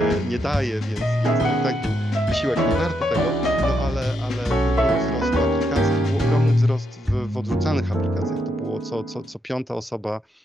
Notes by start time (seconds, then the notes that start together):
0.10 F#2, snare, ride
0.38 kick
0.53 G#2, ride
0.81 snare
0.95 A#2, hi-hat pedal, ride
1.01 D#5
1.24 D#3 B3 C#4 G#4 E5, snare
1.39 B2 D#3 B3 C#4 G#4, ride
1.45 F#5
1.83 G#2, hi-hat pedal, ride
2.12 E5, snare, ride
2.27 D#2, ride
2.31 D#5
2.56 E3 G#3 D4 E4 C#5, snare
2.70 E2 A#4, ride
2.75 B4
3.01 C#5
3.14 C#2 E3 G#3 D4 F#4, ride
3.18 D5
3.43 D#5, snare
3.58 B1, hi-hat pedal, ride
3.63 D5
3.86 kick
4.01 A1, ride
4.30 snare
4.45 B1, hi-hat pedal, ride
4.50 C#4 F#4 A4 C#5
4.73 ride
4.77 E4 A4 C#5 E5
4.88 C#2 E3 A3 C#4 F#4, ride
4.94 C#4 F#4 A4 C#5
5.21 B3 B4
5.32 D#2 D#3 A#3 C#4 G4, ride
5.36 C#4 G4 A#4 C#5
5.60 snare
5.75 G2 D#3 A#3 C#4 G4, hi-hat pedal, ride
5.91 snare
6.04 snare, ride
6.19 A#2 D#3 A#3 C#4 G4, hi-hat pedal, ride
6.47 ride
6.62 closed hi-hat
7.05 G#2, closed hi-hat
7.33 closed hi-hat
7.48 F#2 D#3 F#3 A#3 C#4 F4, closed hi-hat
7.92 E3 A#3 C4 D4 A4, closed hi-hat
8.21 D#3 A3 B3 C#4 G#4
8.36 closed hi-hat
8.64 closed hi-hat
8.80 closed hi-hat
9.24 closed hi-hat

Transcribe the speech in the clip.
y, nie daje, więc, więc to i tak był wysiłek niewarty tego, no ale, ale był wzrost w aplikacjach i był ogromny wzrost w, w odrzucanych aplikacjach. To było co, co, co piąta osoba,